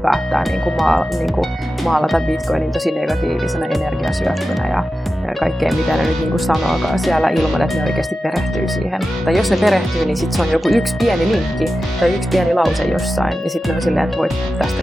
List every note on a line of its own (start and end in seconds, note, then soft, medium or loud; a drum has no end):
0.00 0.13 B4 medium
0.13 0.44 B1 medium
0.13 0.44 D#5 medium
0.45 0.77 B1 medium
0.45 0.78 D#5 medium
0.45 kick loud
0.45 open hi-hat soft
0.79 0.94 D2 medium
0.79 1.41 D#5 medium
0.79 kick loud
0.95 1.10 B1 medium
1.11 1.27 B1 medium
1.11 open hi-hat soft
1.28 1.58 B1 medium
1.28 kick loud
1.44 2.06 F#5 loud
1.58 1.90 B1 medium
1.58 snare soft
1.78 snare loud
1.78 open hi-hat soft
2.09 2.24 A1 medium
2.09 2.74 D#5 loud
2.09 kick loud
2.25 2.41 B1 medium
2.43 2.74 B1 medium
2.43 open hi-hat soft
2.74 3.06 C#5 medium
3.08 3.25 B1 medium
3.08 3.38 B4 medium
3.08 kick medium
3.08 open hi-hat soft
3.26 3.56 B1 medium
3.39 3.74 B4 medium
3.71 3.90 B1 medium
3.71 4.03 C#5 medium
3.71 kick loud
3.71 open hi-hat soft
3.92 4.07 B1 medium
4.03 4.36 D#5 medium
4.08 4.54 F#2 medium
4.08 kick loud
4.24 snare soft
4.38 5.36 D#5 medium
4.38 snare loud
4.38 open hi-hat soft
4.57 4.72 B2 medium
4.57 kick loud
4.75 4.89 B1 medium
4.91 5.06 B1 medium
5.06 5.22 F#2 medium
5.06 kick loud
5.06 open hi-hat soft
5.23 muted fingered electric bass stroke soft
5.36 5.72 C#5 medium
5.42 5.71 B1 medium
5.69 6.03 B1 medium
5.69 6.04 B2 medium
5.69 6.01 B4 medium
5.69 kick loud
5.69 open hi-hat soft
5.73 6.05 F#3 medium
5.73 6.05 B3 medium
6.04 6.21 D2 medium
6.04 6.21 D3 medium
6.04 6.21 A3 medium
6.04 6.73 B4 medium
6.04 kick loud
6.23 6.38 B1 medium
6.23 6.38 B2 medium
6.23 6.39 F#3 medium
6.38 6.54 B1 medium
6.38 6.53 B2 medium
6.38 6.54 F#3 medium
6.38 open hi-hat soft
6.54 6.86 B1 medium
6.54 6.87 B2 medium
6.54 6.87 F#3 medium
6.54 6.88 B3 loud
6.54 kick loud
6.69 7.04 F#5 medium
6.88 7.19 B1 medium
6.88 7.14 B2 medium
6.88 7.15 F#3 medium
6.88 snare soft
7.03 7.36 D#5 medium
7.03 snare loud
7.03 open hi-hat soft
7.36 7.52 A1 medium
7.36 7.53 A2 medium
7.36 7.53 E3 medium
7.36 7.69 C#5 medium
7.36 kick medium
7.53 7.70 B1 medium
7.53 7.69 B2 medium
7.53 7.70 F#3 medium
7.69 8.02 B1 medium
7.69 7.97 B2 medium
7.69 7.97 F#3 medium
7.69 7.85 D#5 medium
7.69 open hi-hat soft
7.86 8.33 D#5 medium
8.36 8.52 B1 medium
8.36 8.52 B2 medium
8.36 8.52 F#3 medium
8.36 8.67 D#5 medium
8.36 kick medium
8.36 open hi-hat medium
8.53 8.84 B1 medium
8.53 8.79 B2 medium
8.53 8.80 F#3 medium
8.68 8.77 D#5 medium
9.01 9.18 B1 medium
9.01 9.18 B2 medium
9.01 9.19 F#3 loud
9.01 10.72 B4 medium
9.01 kick loud
9.01 open hi-hat soft
9.19 9.35 B1 medium
9.19 9.34 B2 medium
9.19 9.34 F#3 medium
9.35 9.82 F#2 medium
9.35 9.84 F#3 medium
9.35 9.84 C#4 medium
9.35 9.85 F#4 medium
9.35 kick medium
9.52 snare soft
9.67 snare loud
9.67 open hi-hat soft
9.85 10.01 B2 medium
9.85 10.01 B3 medium
9.85 10.01 F#4 loud
9.85 kick loud
10.02 10.18 B1 medium
10.02 10.18 B2 medium
10.02 10.19 F#3 medium
10.19 10.34 B1 medium
10.19 10.34 B2 medium
10.19 10.34 F#3 medium
10.35 10.50 F#2 medium
10.35 10.50 F#3 medium
10.35 10.51 C#4 medium
10.35 kick loud
10.35 open hi-hat medium
10.52 muted overdriven electric guitar stroke medium
10.52 muted distorted electric guitar stroke medium
10.52 muted fingered electric bass stroke soft
10.65 10.94 B2 medium
10.65 10.95 F#3 medium
10.65 10.99 D#5 medium
10.69 10.99 B1 medium
11.00 11.31 B1 medium
11.00 11.32 B2 medium
11.00 11.32 F#3 loud
11.00 11.33 B3 loud
11.00 11.09 D#5 medium
11.00 kick loud
11.00 open hi-hat medium
11.33 11.49 D2 medium
11.33 11.49 D3 medium
11.33 11.49 A3 loud
11.33 11.96 D#5 medium
11.33 kick loud
11.50 11.66 B1 medium
11.50 11.65 B2 medium
11.50 11.66 F#3 medium
11.67 11.82 B1 medium
11.67 11.81 B2 medium
11.67 11.81 F#3 medium
11.67 open hi-hat medium
11.82 12.14 B1 medium
11.82 12.15 B2 medium
11.82 12.15 F#3 medium
11.82 12.15 B3 loud
11.82 kick medium
11.99 12.46 F#5 medium
12.15 12.46 B1 medium
12.15 12.43 B2 medium
12.15 12.43 F#3 medium
12.31 snare loud
12.31 open hi-hat soft
12.46 12.61 E5 medium
12.65 12.81 A1 medium
12.65 12.81 A2 medium
12.65 12.82 E3 medium
12.65 13.31 D#5 medium
12.65 kick medium
12.82 12.98 B1 medium
12.82 12.99 B2 medium
12.82 12.99 F#3 medium
12.98 13.29 B1 medium
12.98 13.26 B2 medium
12.98 13.26 F#3 medium
12.98 open hi-hat soft
13.31 13.66 C#5 medium
13.64 13.80 B1 medium
13.64 13.80 B2 medium
13.64 13.80 F#3 medium
13.64 14.16 B4 medium
13.64 kick medium
13.64 open hi-hat soft
13.81 14.12 B1 medium
13.81 14.08 B2 medium
13.81 14.08 F#3 medium
14.13 14.64 C#5 medium
14.30 14.46 B1 loud
14.30 14.46 B2 medium
14.30 14.46 F#3 medium
14.30 kick loud
14.30 open hi-hat soft
14.47 14.62 B1 medium
14.47 14.62 B2 medium
14.47 14.61 F#3 medium
14.62 14.81 F#2 medium
14.62 14.81 F#3 medium
14.62 14.81 C#4 medium
14.62 14.81 F#4 medium
14.62 14.81 B4 medium
14.62 kick loud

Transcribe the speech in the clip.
päättää niin kuin maal, niin kuin maalata bitcoinin tosi negatiivisena energiasyöppönä ja, ja kaikkea, mitä ne nyt niin kuin sanookaan siellä ilman, että ne oikeasti perehtyy siihen. Tai jos ne perehtyy, niin sitten se on joku yksi pieni linkki tai yksi pieni lause jossain, ja sitten ne on silleen, että voit tästä